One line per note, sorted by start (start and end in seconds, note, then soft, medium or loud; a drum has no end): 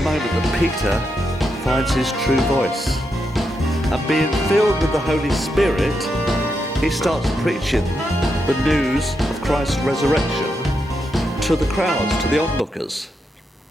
0.00 0.13 F1 loud
0.00 1.13 F3 medium
0.00 1.14 D#4 medium
0.00 1.14 F4 medium
0.00 1.15 G#4 medium
0.00 1.62 G#4 loud
0.00 1.15 A#4 medium
0.00 3.56 A#4 medium
0.00 1.88 F5 medium
0.00 1.62 G#5 loud
0.00 3.56 G#5 medium
0.00 1.88 D#6 medium
0.07 0.17 G#3 medium
0.07 0.18 D#4 medium
0.07 0.19 G4 medium
0.07 0.19 A#4 medium
0.07 closed hi-hat medium
0.18 0.30 G#3 medium
0.18 0.30 D#4 medium
0.18 0.72 F4 loud
0.18 0.31 G4 medium
0.18 0.30 A#4 medium
0.18 open hi-hat medium
0.31 0.41 F2 medium
0.31 muted clean electric guitar stroke medium
0.31 closed hi-hat soft
0.43 muted clean electric guitar stroke soft
0.43 kick loud
0.43 snare loud
0.55 0.65 F1 loud
0.55 0.67 G#3 medium
0.55 0.67 D#4 medium
0.55 0.68 G4 medium
0.55 0.69 A#4 medium
0.55 closed hi-hat soft
0.68 0.80 G#3 medium
0.68 0.80 D#4 medium
0.68 1.42 D#4 loud
0.68 0.80 G4 medium
0.68 0.80 A#4 medium
0.68 open hi-hat medium
0.80 0.89 G#1 medium
0.80 muted clean electric guitar stroke soft
0.80 closed hi-hat soft
0.91 muted clean electric guitar stroke soft
0.91 kick loud
0.91 closed hi-hat medium
1.04 muted clean electric guitar stroke soft
1.04 closed hi-hat soft
1.16 1.34 F1 loud
1.16 1.90 F3 medium
1.16 1.31 G#3 medium
1.16 1.90 D#4 medium
1.16 1.30 D#4 medium
1.16 1.90 F4 medium
1.16 1.29 G4 loud
1.16 1.90 G#4 medium
1.16 1.23 A4 soft
1.16 1.29 A#4 medium
1.16 open hi-hat medium
1.24 1.93 A#4 medium
1.28 muted clean electric guitar stroke soft
1.28 closed hi-hat soft
1.41 muted clean electric guitar stroke soft
1.41 kick loud
1.41 snare loud
1.53 1.64 G#3 medium
1.53 1.65 D#4 medium
1.53 1.65 G4 medium
1.53 1.65 A#4 medium
1.53 closed hi-hat medium
1.64 1.90 G#1 medium
1.64 1.80 G#3 medium
1.64 1.93 C#4 loud
1.64 1.78 D#4 medium
1.64 1.78 G4 medium
1.64 1.77 A#4 medium
1.64 open hi-hat medium
1.76 muted clean electric guitar stroke medium
1.76 closed hi-hat soft
1.88 2.08 A#1 loud
1.88 3.56 A#2 medium
1.88 3.56 G#3 medium
1.88 2.17 C4 loud
1.88 3.58 C#4 medium
1.88 3.57 C#4 medium
1.88 3.33 F4 loud
1.88 3.57 C5 medium
1.88 3.33 F5 loud
1.88 3.58 C6 medium
1.88 muted clean electric guitar stroke medium
1.88 kick loud
1.88 closed hi-hat medium
2.01 2.13 G#3 medium
2.01 2.13 C#4 medium
2.01 2.14 F4 medium
2.01 2.15 C5 medium
2.01 closed hi-hat soft
2.13 2.26 G#3 medium
2.13 2.88 A#3 loud
2.13 2.26 C#4 medium
2.13 2.26 F4 medium
2.13 2.25 C5 medium
2.13 open hi-hat medium
2.25 2.35 A#1 medium
2.25 muted clean electric guitar stroke medium
2.25 closed hi-hat soft
2.38 2.56 A#1 loud
2.38 kick loud
2.38 snare loud
2.50 2.62 G#3 medium
2.50 2.62 C#4 medium
2.50 2.63 F4 medium
2.50 2.64 C5 medium
2.50 closed hi-hat medium
2.63 2.74 G#3 medium
2.63 2.75 C#4 medium
2.63 2.75 F4 medium
2.63 2.74 C5 medium
2.63 open hi-hat medium
2.75 muted clean electric guitar stroke soft
2.75 closed hi-hat soft
2.86 3.05 C2 medium
2.86 muted clean electric guitar stroke soft
2.86 kick loud
2.86 closed hi-hat medium
2.99 muted clean electric guitar stroke medium
2.99 closed hi-hat soft
3.11 3.36 A#1 medium
3.11 3.26 G#3 medium
3.11 3.25 C#4 loud
3.11 3.24 F4 medium
3.11 3.24 C5 loud
3.11 open hi-hat medium
3.23 muted clean electric guitar stroke soft
3.23 closed hi-hat soft
3.36 3.54 G#1 medium
3.36 kick loud
3.36 snare loud
3.48 3.60 G#3 medium
3.48 3.60 C#4 medium
3.48 3.60 F4 medium
3.48 3.60 C5 medium
3.48 closed hi-hat medium
3.58 3.96 D#2 loud
3.58 5.26 D#3 medium
3.58 5.26 A#3 medium
3.58 3.75 A#3 medium
3.58 5.27 C#4 medium
3.58 3.73 D#4 loud
3.58 5.50 G4 loud
3.58 5.27 G4 loud
3.58 3.72 G4 loud
3.58 5.77 A#4 medium
3.58 3.72 C#5 medium
3.58 5.77 D#5 medium
3.58 5.51 G5 loud
3.58 7.69 G5 medium
3.58 5.77 C#6 loud
3.58 open hi-hat medium
3.71 muted clean electric guitar stroke medium
3.71 closed hi-hat soft
3.84 muted clean electric guitar stroke medium
3.84 kick loud
3.84 closed hi-hat medium
3.96 4.06 A#3 medium
3.96 4.07 D#4 medium
3.96 4.08 G4 medium
3.96 4.08 C#5 medium
3.96 closed hi-hat medium
4.07 4.19 A#3 medium
4.07 4.20 D#4 medium
4.07 4.33 F4 loud
4.07 4.20 G4 medium
4.07 4.19 C#5 medium
4.07 open hi-hat medium
4.20 4.30 D#3 loud
4.20 muted clean electric guitar stroke soft
4.20 closed hi-hat soft
4.33 4.57 F4 loud
4.33 kick loud
4.33 snare loud
4.44 4.54 G2 medium
4.44 4.56 A#3 medium
4.44 4.56 D#4 medium
4.44 4.57 G4 medium
4.44 4.57 C#5 medium
4.44 closed hi-hat medium
4.57 4.68 A#3 medium
4.57 4.69 D#4 medium
4.57 5.27 D#4 loud
4.57 4.69 G4 medium
4.57 4.68 C#5 medium
4.57 open hi-hat medium
4.69 4.78 A#1 medium
4.69 muted clean electric guitar stroke medium
4.69 closed hi-hat soft
4.80 muted clean electric guitar stroke soft
4.80 kick loud
4.80 closed hi-hat medium
4.93 muted clean electric guitar stroke soft
4.93 closed hi-hat soft
5.05 5.24 C2 medium
5.05 5.20 A#3 medium
5.05 5.17 D#4 medium
5.05 5.17 G4 loud
5.05 5.16 C#5 loud
5.05 open hi-hat medium
5.17 muted clean electric guitar stroke soft
5.17 closed hi-hat soft
5.29 5.78 D#3 medium
5.29 5.79 A#3 medium
5.29 5.79 C#4 medium
5.29 5.79 G4 medium
5.29 kick loud
5.29 snare loud
5.42 5.54 A#3 medium
5.42 5.54 D#4 medium
5.42 5.54 G4 medium
5.42 5.54 C#5 medium
5.42 closed hi-hat medium
5.53 5.73 G#1 loud
5.53 5.69 A#3 medium
5.53 6.06 A#3 loud
5.53 5.67 D#4 medium
5.53 5.66 G4 medium
5.53 5.66 C#5 medium
5.53 open hi-hat medium
5.65 muted clean electric guitar stroke soft
5.65 closed hi-hat soft
5.77 5.97 A#1 loud
5.77 7.68 A#2 medium
5.77 7.69 G#3 medium
5.77 9.64 G#3 medium
5.77 7.69 C4 medium
5.77 7.69 D4 medium
5.77 7.70 G4 medium
5.77 7.46 A#4 loud
5.77 7.71 D5 medium
5.77 7.46 A#5 loud
5.77 7.71 C6 medium
5.77 muted clean electric guitar stroke soft
5.77 kick loud
5.77 closed hi-hat medium
5.90 6.02 G#3 medium
5.90 6.02 D4 medium
5.90 6.03 G4 medium
5.90 6.03 C5 medium
5.90 closed hi-hat medium
6.02 6.14 G#3 medium
6.02 6.15 D4 medium
6.02 6.77 D4 loud
6.02 6.15 G4 medium
6.02 6.14 C5 medium
6.02 open hi-hat medium
6.15 6.24 A#1 loud
6.15 muted clean electric guitar stroke soft
6.15 closed hi-hat soft
6.27 6.45 A#1 medium
6.27 kick loud
6.27 snare loud
6.39 6.51 G#3 medium
6.39 6.52 D4 medium
6.39 6.53 G4 medium
6.39 6.53 C5 medium
6.39 closed hi-hat medium
6.52 6.63 G#3 medium
6.52 6.64 D4 medium
6.52 6.64 G4 medium
6.52 6.63 C5 medium
6.52 open hi-hat medium
6.63 muted clean electric guitar stroke soft
6.63 closed hi-hat soft
6.75 muted clean electric guitar stroke soft
6.75 kick loud
6.75 closed hi-hat medium
6.88 7.01 A#1 medium
6.88 muted clean electric guitar stroke soft
6.88 closed hi-hat soft
6.99 7.10 C2 loud
6.99 7.14 G#3 medium
6.99 7.11 D4 medium
6.99 7.11 G4 medium
6.99 7.23 C5 medium
6.99 7.10 C5 loud
6.99 open hi-hat medium
7.11 7.22 A#1 medium
7.11 muted clean electric guitar stroke medium
7.11 closed hi-hat soft
7.23 7.70 F5 medium
7.23 muted clean electric guitar stroke soft
7.23 kick loud
7.23 snare medium
7.36 7.46 A#2 medium
7.36 7.48 G#3 medium
7.36 7.48 D4 medium
7.36 7.48 G4 medium
7.36 7.49 C5 medium
7.36 closed hi-hat medium
7.48 7.60 G#3 medium
7.48 7.61 D4 medium
7.48 7.60 G4 medium
7.48 7.60 C5 medium
7.48 open hi-hat medium
7.60 7.70 G1 medium
7.60 muted clean electric guitar stroke soft
7.60 closed hi-hat soft
7.72 7.91 F1 loud
7.72 9.39 F3 medium
7.72 9.40 D#4 medium
7.72 9.40 F4 medium
7.72 9.40 G#4 loud
7.72 9.41 G#4 medium
7.72 9.41 A#4 medium
7.72 9.66 D#5 medium
7.72 9.40 G#5 loud
7.72 9.66 G#5 medium
7.72 9.66 A#5 loud
7.72 muted clean electric guitar stroke soft
7.72 kick medium
7.72 closed hi-hat medium
7.85 7.96 G#3 medium
7.85 7.96 D#4 medium
7.85 7.97 G4 medium
7.85 7.97 A#4 medium
7.85 closed hi-hat medium
7.97 8.09 G#3 medium
7.97 8.09 D#4 medium
7.97 8.50 F4 loud
7.97 8.09 G4 medium
7.97 8.08 A#4 medium
7.97 open hi-hat medium
8.09 8.19 F2 medium
8.09 muted clean electric guitar stroke soft
8.09 closed hi-hat medium
8.22 muted clean electric guitar stroke soft
8.22 kick loud
8.22 snare loud
8.34 8.43 F1 loud
8.34 8.45 G#3 medium
8.34 8.46 D#4 medium
8.34 8.46 G4 medium
8.34 8.47 A#4 medium
8.34 closed hi-hat medium
8.46 8.57 G#3 medium
8.46 8.58 D#4 medium
8.46 9.20 D#4 loud
8.46 8.58 G4 medium
8.46 8.57 A#4 medium
8.46 open hi-hat medium
8.59 8.68 G#1 loud
8.59 muted clean electric guitar stroke soft
8.59 closed hi-hat soft
8.70 muted clean electric guitar stroke soft
8.70 kick loud
8.70 closed hi-hat medium
8.82 muted clean electric guitar stroke soft
8.82 closed hi-hat soft
8.95 9.13 F1 medium
8.95 9.09 G#3 medium
8.95 9.06 D#4 medium
8.95 9.06 G4 loud
8.95 9.05 A#4 medium
8.95 open hi-hat medium
9.07 muted clean electric guitar stroke medium
9.07 closed hi-hat soft
9.19 muted clean electric guitar stroke soft
9.19 kick loud
9.19 snare loud
9.31 9.42 G#3 medium
9.31 9.42 D#4 medium
9.31 9.43 G4 medium
9.31 9.42 A#4 medium
9.31 closed hi-hat soft
9.43 9.62 G#1 medium
9.43 9.67 F3 medium
9.43 9.63 G#3 loud
9.43 9.71 C#4 loud
9.43 9.68 D#4 soft
9.43 9.55 D#4 loud
9.43 9.68 G4 soft
9.43 9.54 G4 loud
9.43 9.68 G#4 medium
9.43 9.54 A#4 loud
9.43 9.68 A#4 medium
9.43 open hi-hat medium
9.55 muted clean electric guitar stroke soft
9.55 closed hi-hat soft
9.66 9.86 A#1 loud
9.66 11.34 A#2 medium
9.66 11.34 G#3 medium
9.66 9.87 C4 loud
9.66 11.36 C#4 medium
9.66 11.35 C#4 medium
9.66 11.11 G4 loud
9.66 11.36 A#4 medium
9.66 11.35 C5 medium
9.66 11.11 G5 loud
9.66 11.36 A#5 medium
9.66 12.60 C6 medium
9.66 muted clean electric guitar stroke medium
9.66 kick loud
9.66 closed hi-hat medium
9.79 9.90 G#3 medium
9.79 9.91 C#4 medium
9.79 9.91 F4 medium
9.79 9.92 C5 medium
9.79 closed hi-hat soft
9.87 9.96 C4 medium
9.91 10.03 G#3 medium
9.91 10.66 A#3 loud
9.91 10.03 C#4 medium
9.91 10.03 F4 medium
9.91 10.03 C5 medium
9.91 open hi-hat medium
10.04 10.13 A#1 medium
10.04 muted clean electric guitar stroke soft
10.04 closed hi-hat medium
10.17 10.35 A#1 medium
10.17 kick loud
10.17 snare loud
10.29 10.39 G#3 medium
10.29 10.40 C#4 medium
10.29 10.40 F4 medium
10.29 10.40 C5 medium
10.29 closed hi-hat medium
10.40 10.52 G#3 medium
10.40 10.52 C#4 medium
10.40 10.52 F4 medium
10.40 10.51 C5 medium
10.40 open hi-hat medium
10.52 muted clean electric guitar stroke medium
10.52 closed hi-hat soft
10.64 10.83 C#2 medium
10.64 muted clean electric guitar stroke soft
10.64 kick loud
10.64 closed hi-hat medium
10.77 muted clean electric guitar stroke medium
10.77 closed hi-hat soft
10.89 11.07 C2 medium
10.89 11.03 G#3 medium
10.89 11.01 C#4 medium
10.89 11.01 F4 medium
10.89 11.00 C5 medium
10.89 open hi-hat medium
11.01 muted clean electric guitar stroke medium
11.01 closed hi-hat soft
11.13 11.31 A#1 loud
11.13 muted clean electric guitar stroke soft
11.13 kick loud
11.13 snare loud
11.25 11.35 G#3 medium
11.25 11.37 C#4 medium
11.25 11.37 F4 medium
11.25 11.36 C5 medium
11.25 closed hi-hat soft
11.36 11.74 G#1 loud
11.36 12.60 G#3 medium
11.36 11.52 G#3 medium
11.36 12.60 G#3 loud
11.36 12.60 D#4 medium
11.36 11.49 D#4 medium
11.36 11.48 G4 medium
11.36 12.60 G#4 loud
11.36 12.60 G#4 medium
11.36 11.47 C5 medium
11.36 12.60 C5 loud
11.36 12.60 D#5 medium
11.36 12.60 G#5 loud
11.36 12.60 G#5 medium
11.36 open hi-hat medium
11.48 muted clean electric guitar stroke soft
11.48 closed hi-hat soft
11.61 muted clean electric guitar stroke soft
11.61 kick loud
11.61 closed hi-hat medium
11.74 11.85 G#3 medium
11.74 11.85 D#4 medium
11.74 11.86 G4 medium
11.74 11.86 C5 medium
11.74 closed hi-hat medium
11.86 11.97 G#3 medium
11.86 11.98 D#4 medium
11.86 12.39 F4 loud
11.86 11.98 G4 medium
11.86 11.97 C5 medium
11.86 open hi-hat medium
11.98 12.08 G#2 loud
11.98 muted clean electric guitar stroke soft
11.98 closed hi-hat soft
12.11 kick loud
12.11 snare loud
12.22 12.32 D#2 loud
12.22 12.33 G#3 medium
12.22 12.34 D#4 medium
12.22 12.35 G4 medium
12.22 12.35 C5 medium
12.22 closed hi-hat soft
12.34 12.46 G#3 medium
12.34 12.46 D#4 medium
12.34 12.60 D#4 loud
12.34 12.47 G4 medium
12.34 12.46 C5 medium
12.34 open hi-hat medium
12.47 12.56 G1 medium
12.47 muted clean electric guitar stroke soft
12.47 closed hi-hat soft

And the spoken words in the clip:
moment that Peter finds his true voice and being filled with the Holy Spirit, he starts preaching the news of Christ's resurrection to the crowds, to the onlookers.